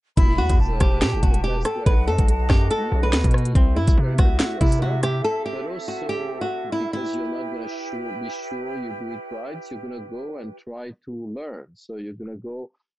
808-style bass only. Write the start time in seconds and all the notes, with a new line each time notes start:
0.17 E1
0.38 E2
0.50 E2
0.60 E1
0.81 E1
1.02 B2
1.13 E1
1.23 E1
1.86 B1
2.07 F#2
2.19 B1
2.50 F#2
2.92 B1
3.13 D#2
3.24 B2
3.55 C2
3.76 G2
3.88 C2
3.98 C3
4.19 C2
4.61 C3